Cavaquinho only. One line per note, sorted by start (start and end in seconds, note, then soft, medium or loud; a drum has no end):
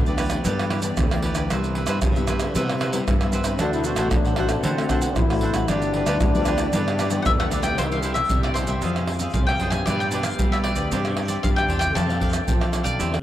0.07 0.18 G4 soft
0.07 0.18 B4 soft
0.07 0.19 D5 soft
0.18 0.31 E4 medium
0.18 0.30 G4 medium
0.18 0.29 B4 medium
0.18 0.28 D5 medium
0.30 0.44 G4 soft
0.30 0.44 B4 soft
0.30 0.43 D5 soft
0.45 0.69 E4 medium
0.45 0.69 G4 medium
0.45 0.69 B4 medium
0.45 0.70 D5 medium
0.70 0.80 E4 medium
0.70 0.80 G4 medium
0.70 0.80 B4 medium
0.70 0.80 D5 medium
0.83 1.10 G4 soft
0.83 1.09 B4 soft
0.83 1.09 D5 soft
1.11 1.23 G4 soft
1.11 1.23 B4 soft
1.11 1.23 D5 soft
1.23 1.36 E4 medium
1.23 1.36 G4 medium
1.23 1.36 B4 medium
1.23 1.35 D5 medium
1.36 1.49 G4 soft
1.36 1.49 B4 soft
1.36 1.49 D5 soft
1.51 1.75 E4 medium
1.51 1.76 B4 medium
1.51 1.76 C5 medium
1.51 1.76 E5 medium
1.76 1.87 E4 medium
1.76 1.88 B4 medium
1.76 1.87 C5 medium
1.76 1.88 E5 medium
1.88 1.98 E4 medium
1.88 1.98 B4 medium
1.88 1.98 C5 medium
1.88 1.98 E5 medium
2.17 2.28 B4 soft
2.17 2.28 C5 soft
2.17 2.28 E5 medium
2.28 2.40 E4 medium
2.28 2.40 B4 medium
2.28 2.41 C5 medium
2.28 2.39 E5 medium
2.40 2.53 B4 soft
2.40 2.54 C5 soft
2.40 2.53 E5 medium
2.55 2.79 E4 medium
2.55 2.80 B4 medium
2.55 2.79 C5 medium
2.55 2.80 E5 medium
2.80 2.90 E4 medium
2.80 2.90 B4 medium
2.80 2.90 C5 medium
2.80 2.90 E5 medium
2.92 3.19 B4 soft
2.92 3.19 C5 soft
2.92 3.18 E5 soft
3.21 3.33 B4 soft
3.21 3.33 C5 soft
3.21 3.33 E5 soft
3.33 3.45 E4 medium
3.33 3.45 B4 medium
3.33 3.46 C5 medium
3.33 3.44 E5 medium
3.45 3.58 B4 soft
3.45 3.59 C5 soft
3.45 3.58 E5 soft
3.60 3.84 D4 medium
3.60 3.85 A4 medium
3.60 3.85 C5 medium
3.60 3.85 F#5 medium
3.85 3.96 D4 medium
3.85 3.96 A4 soft
3.85 3.97 C5 medium
3.85 3.97 F#5 medium
3.97 4.07 D4 medium
3.97 4.07 A4 medium
3.97 4.07 C5 medium
3.97 4.08 F#5 medium
4.26 4.37 A4 soft
4.26 4.37 C5 soft
4.26 4.37 F#5 medium
4.37 4.50 D4 medium
4.37 4.50 A4 medium
4.37 4.49 C5 medium
4.37 4.48 F#5 medium
4.50 4.63 A4 soft
4.50 4.63 C5 soft
4.50 4.62 F#5 medium
4.64 4.89 D4 medium
4.64 4.89 A4 medium
4.64 4.89 C5 medium
4.64 4.90 F#5 medium
4.90 4.99 D4 medium
4.90 4.99 A4 medium
4.90 4.99 C5 medium
4.90 5.00 F#5 medium
5.01 5.28 A4 soft
5.01 5.28 C5 soft
5.01 5.27 F#5 soft
5.31 5.42 A4 soft
5.31 5.43 C5 soft
5.31 5.42 F#5 soft
5.42 5.54 D4 medium
5.42 5.55 A4 medium
5.42 5.55 C5 medium
5.42 5.54 F#5 medium
5.55 5.68 A4 soft
5.55 5.68 C5 medium
5.55 5.67 F#5 medium
5.70 5.94 D4 medium
5.70 5.95 G4 medium
5.70 5.95 B4 medium
5.70 5.95 D5 medium
5.95 6.06 D4 medium
5.95 6.06 G4 medium
5.95 6.07 B4 medium
5.95 6.07 D5 medium
6.07 6.16 D4 medium
6.07 6.16 G4 medium
6.07 6.17 B4 loud
6.07 6.17 D5 medium
6.36 6.46 G4 soft
6.36 6.47 B4 soft
6.36 6.47 D5 medium
6.47 6.59 D4 medium
6.47 6.59 G4 medium
6.47 6.59 B4 medium
6.47 6.58 D5 medium
6.59 6.72 G4 soft
6.59 6.72 B4 soft
6.59 6.72 D5 soft
6.74 6.98 D4 medium
6.74 6.98 G4 medium
6.74 6.99 B4 medium
6.74 7.00 D5 medium
6.99 7.08 D4 medium
6.99 7.08 G4 medium
6.99 7.09 B4 medium
6.99 7.09 D5 medium
7.11 7.38 G4 soft
7.11 7.37 B4 soft
7.11 7.37 D5 soft
7.40 7.51 G4 soft
7.40 7.52 B4 soft
7.40 7.51 D5 soft
7.51 7.63 D4 medium
7.51 7.64 G4 medium
7.51 7.63 B4 medium
7.51 7.62 D5 medium
7.63 7.77 G4 soft
7.63 7.76 B4 soft
7.63 7.76 D5 soft
7.78 7.90 E4 medium
7.78 7.90 G4 medium
7.78 7.91 C5 medium
7.78 7.91 E5 medium
7.93 8.03 G4 soft
7.93 8.04 C5 soft
7.93 8.04 E5 soft
8.03 8.16 E4 medium
8.03 8.16 G4 medium
8.03 8.16 C5 medium
8.03 8.16 E5 medium
8.17 muted cavaquinho stroke soft
8.45 8.56 G4 soft
8.45 8.56 C5 soft
8.45 8.56 E5 soft
8.56 8.68 E4 soft
8.56 8.68 G4 soft
8.56 8.68 C5 soft
8.56 8.67 E5 medium
8.68 8.82 G4 medium
8.68 8.81 C5 medium
8.68 8.81 E5 medium
8.83 8.94 F4 medium
8.83 8.95 G#4 medium
8.83 8.95 C5 medium
8.83 8.96 F5 medium
8.97 9.08 G#4 soft
8.97 9.08 C5 soft
8.97 9.08 F5 soft
9.08 muted cavaquinho stroke soft
9.21 9.47 G#4 medium
9.21 9.47 C5 medium
9.21 9.46 F5 medium
9.49 9.60 G#4 soft
9.49 9.61 C5 soft
9.49 9.60 F5 soft
9.61 9.73 F4 medium
9.61 9.73 G#4 medium
9.61 9.73 C5 medium
9.61 9.72 F5 medium
9.73 9.86 G#4 soft
9.73 9.86 C5 soft
9.73 9.85 F5 soft
9.88 9.99 D4 medium
9.88 10.00 G4 medium
9.88 10.00 B4 medium
9.88 10.00 D5 medium
10.02 10.12 G4 soft
10.02 10.13 B4 soft
10.02 10.13 D5 soft
10.12 10.24 D4 medium
10.12 10.24 G4 medium
10.12 10.24 B4 medium
10.12 10.25 D5 medium
10.25 muted cavaquinho stroke soft
10.53 10.63 G4 soft
10.53 10.64 B4 soft
10.53 10.65 D5 soft
10.63 10.76 D4 soft
10.63 10.76 G4 medium
10.63 10.75 B4 medium
10.63 10.74 D5 medium
10.75 10.90 G4 medium
10.75 10.89 B4 medium
10.75 10.89 D5 medium
10.91 11.03 D4 medium
10.91 11.04 G4 medium
10.91 11.04 C5 medium
10.91 11.04 D5 medium
11.05 11.16 G4 soft
11.05 11.16 C5 soft
11.05 11.16 D5 soft
11.17 muted cavaquinho stroke soft
11.28 11.55 G4 soft
11.28 11.55 C5 medium
11.28 11.54 D5 medium
11.57 11.67 G4 soft
11.57 11.68 C5 soft
11.57 11.69 D5 soft
11.68 11.81 D4 medium
11.68 11.80 G4 medium
11.68 11.79 C5 medium
11.68 11.78 D5 medium
11.79 11.94 G4 soft
11.79 11.94 C5 soft
11.79 11.93 D5 soft
11.95 12.07 D4 medium
11.95 12.08 A4 medium
11.95 12.08 D5 medium
11.95 12.08 F5 medium
12.09 12.20 A4 soft
12.09 12.20 D5 soft
12.09 12.21 F5 medium
12.20 12.31 D4 medium
12.20 12.31 A4 medium
12.20 12.32 D5 medium
12.20 12.32 F5 medium
12.33 muted cavaquinho stroke soft
12.61 12.72 A4 soft
12.61 12.72 D5 soft
12.61 12.73 F5 soft
12.72 12.85 D4 soft
12.72 12.84 A4 medium
12.72 12.84 D5 soft
12.72 12.82 F5 medium
12.83 12.98 A4 medium
12.83 12.98 D5 medium
12.83 12.97 F5 medium
12.99 13.11 E4 medium
12.99 13.12 G4 medium
12.99 13.12 C5 medium
12.99 13.12 E5 medium
13.13 13.20 G4 soft
13.13 13.20 C5 soft
13.13 13.20 E5 soft